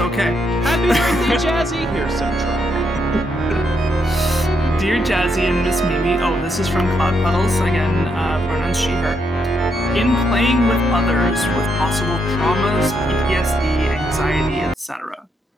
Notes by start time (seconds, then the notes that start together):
0.07 A#1 A#2
0.20 F3
0.33 F4
0.46 A#4
0.60 C#5
0.73 A#4
0.86 F5
0.99 C#5
1.13 A#4
1.26 F4
1.38 C#4
1.51 F3
1.65 C#1 C#2
1.78 C#3
1.91 F4
2.04 A#4
2.17 F5
2.30 C#5
2.44 F5
2.57 A#4
2.70 F4
2.83 C#4
2.97 C#3
3.10 C#4
3.23 D#1 D#2
3.37 D#3
3.49 F#4
3.63 C5
3.76 D#5
3.89 C5
4.02 F#5
4.15 D#5
4.28 C5
4.41 F#4
4.55 C4
4.68 D#3
4.81 F1 F2
4.95 C3
5.09 F4
5.22 A4
5.35 D#5
5.49 C5
5.62 F5
5.76 D#5
5.89 A4
6.03 F4
6.16 C4
6.30 C3
6.42 F#1 F#2
6.56 C#3
6.70 F4
6.84 A#4
6.98 C#5
7.11 A#4
7.24 F5
7.38 C#5
7.51 A#4
7.64 F4
7.78 A#3
7.92 C#3
8.05 F1 F2
8.19 F3
8.33 F4
8.47 A#4
8.61 C#5
8.74 A#4
8.88 F5
9.02 C#5
9.15 F1 F2
9.30 C3
9.44 F4
9.58 A4
9.71 A#1 A#2 C#6
9.84 C#4
9.89 C#5
10.06 A#5
10.11 C#4
10.24 F5
10.41 A#5
10.60 C#5
10.65 C#4
10.78 C4 C5
10.91 C#4
10.96 C#5
11.14 F3
11.18 C#4
11.31 G#1 G#2 G#5
11.45 C4 G#4
11.67 C6
11.72 C4
11.85 G#5
12.02 C6
12.19 G#4
12.24 C4
12.36 A#3 F#4
12.49 C4
12.54 G#4
12.71 D#3
12.75 C4
12.88 C#1 C#2 G#5
13.06 G#4
13.24 C#6
13.42 F5
13.59 C#6
13.78 G#4
13.95 D#1 D#2 F#5
14.08 D#4
14.13 F#4
14.31 A#5
14.35 D#4
14.49 F1 F2 F5
14.63 C4
14.67 F4